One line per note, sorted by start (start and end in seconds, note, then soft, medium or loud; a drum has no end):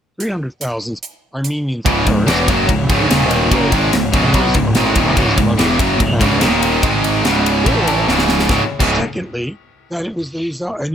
0.20 closed hi-hat medium
0.61 closed hi-hat medium
1.03 closed hi-hat medium
1.44 closed hi-hat medium
1.85 2.05 C#1 loud
1.85 2.05 C#2 medium
1.85 2.05 G#2 loud
1.85 2.06 C#3 loud
1.85 3.09 G#3 medium
1.85 3.09 E4 medium
1.85 3.09 C#5 medium
1.85 kick loud
1.85 ride loud
2.06 2.26 C#1 medium
2.06 2.23 C#2 medium
2.06 2.23 G#2 medium
2.06 kick medium
2.06 ride medium
2.26 2.46 E1 loud
2.26 2.47 E2 loud
2.26 2.47 B2 loud
2.26 2.47 E3 loud
2.26 snare loud
2.26 ride loud
2.48 2.67 F#1 loud
2.48 2.68 F#2 loud
2.48 2.68 C#3 medium
2.48 2.69 F#3 loud
2.48 kick loud
2.48 ride medium
2.69 2.88 C#1 medium
2.69 2.85 C#2 medium
2.69 2.86 G#2 medium
2.69 kick medium
2.69 ride medium
2.89 3.09 C#1 loud
2.89 3.10 C#2 medium
2.89 3.10 G#2 medium
2.89 3.10 C#3 medium
2.89 kick loud
2.89 ride medium
3.10 3.49 D#1 loud
3.10 3.50 D#2 loud
3.10 3.51 A#2 loud
3.10 3.51 D#3 loud
3.10 3.51 A#3 medium
3.10 3.51 D#4 medium
3.10 3.51 D#5 medium
3.10 snare loud
3.10 ride loud
3.31 ride medium
3.50 3.70 F#1 loud
3.50 3.71 F#2 medium
3.50 3.71 C#3 loud
3.50 3.72 F#3 loud
3.50 6.38 G#3 medium
3.50 6.38 E4 medium
3.50 6.38 C#5 medium
3.50 kick loud
3.50 ride loud
3.71 3.91 G#1 loud
3.71 3.91 G#2 medium
3.71 3.92 D#3 loud
3.71 3.92 G#3 loud
3.71 kick loud
3.71 ride medium
3.92 4.12 C#1 medium
3.92 4.09 C#2 medium
3.92 4.09 G#2 medium
3.92 snare loud
3.92 ride loud
4.12 4.33 C#1 loud
4.12 4.33 C#2 medium
4.12 4.33 G#2 loud
4.12 4.34 C#3 loud
4.12 kick loud
4.12 ride medium
4.33 4.54 B1 loud
4.33 4.54 B2 medium
4.33 4.54 F#3 loud
4.33 4.54 B3 loud
4.33 kick loud
4.33 ride medium
4.54 4.74 C#1 medium
4.54 4.72 C#2 medium
4.54 4.72 G#2 medium
4.54 kick loud
4.54 ride medium
4.75 4.95 G#1 loud
4.75 4.96 G#2 loud
4.75 4.96 D#3 loud
4.75 4.96 G#3 loud
4.75 snare loud
4.75 ride loud
4.95 5.15 D#1 loud
4.95 5.16 D#2 loud
4.95 5.17 A#2 loud
4.95 5.17 D#3 loud
4.95 kick loud
4.95 ride medium
5.17 5.36 C#1 loud
5.17 5.36 C#2 loud
5.17 5.37 G#2 loud
5.17 5.38 C#3 loud
5.17 kick loud
5.17 ride medium
5.37 5.57 C#1 medium
5.37 5.54 C#2 medium
5.37 5.54 G#2 medium
5.37 kick loud
5.37 ride medium
5.57 5.78 E1 loud
5.57 5.78 E2 medium
5.57 5.78 B2 loud
5.57 5.78 E3 loud
5.57 snare loud
5.57 ride medium
5.78 5.99 F#1 medium
5.78 5.99 F#2 medium
5.78 5.99 C#3 loud
5.78 6.00 F#3 loud
5.78 kick loud
5.78 ride medium
5.99 6.19 C#1 medium
5.99 6.16 C#2 medium
5.99 6.16 G#2 medium
5.99 kick medium
5.99 ride loud
6.19 6.40 C#1 medium
6.19 6.40 C#2 medium
6.19 6.40 G#2 medium
6.19 6.41 C#3 loud
6.19 kick loud
6.19 ride medium
6.41 6.80 D#1 loud
6.41 6.82 D#2 loud
6.41 6.82 A#2 loud
6.41 6.82 D#3 loud
6.41 6.82 A#3 medium
6.41 7.23 D#4 medium
6.41 7.23 D#5 medium
6.41 snare loud
6.41 ride loud
6.63 ride medium
6.83 7.22 G#1 loud
6.83 7.24 G#2 loud
6.83 7.24 D#3 loud
6.83 7.24 G#3 loud
6.83 7.66 G#3 medium
6.83 kick loud
6.83 ride loud
7.04 ride medium
7.24 7.63 C#1 loud
7.24 7.65 C#2 medium
7.24 7.65 G#2 loud
7.24 7.66 C#3 loud
7.24 8.07 E4 medium
7.24 7.66 C#5 medium
7.24 snare loud
7.24 ride medium
7.46 ride medium
7.65 8.05 A1 medium
7.65 8.06 A2 medium
7.65 8.07 E3 loud
7.65 8.07 A3 medium
7.65 8.07 A3 loud
7.65 8.07 E5 medium
7.65 kick medium
7.65 ride medium
7.87 ride medium
8.08 8.46 C#1 medium
8.08 8.48 C#2 loud
8.08 8.49 G#2 loud
8.08 8.49 C#3 loud
8.08 8.49 G#3 medium
8.08 8.49 E4 medium
8.08 8.49 C#5 medium
8.08 snare medium
8.19 snare medium
8.29 snare loud
8.39 snare loud
8.49 8.61 C#1 loud
8.49 8.61 C#2 loud
8.49 8.62 G#2 loud
8.49 8.62 C#3 loud
8.49 8.70 G#3 medium
8.49 8.70 E4 medium
8.49 8.70 C#5 medium
8.49 kick medium
8.49 snare medium
8.80 9.00 C#1 loud
8.80 8.96 C#2 loud
8.80 8.97 G#2 loud
8.80 8.97 C#3 loud
8.80 kick medium
8.80 crash medium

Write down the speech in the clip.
300,000 Armenians perished, including, by the way, members of my mother's mother's mm-hmm. family. Or, secondly, that it was the result, and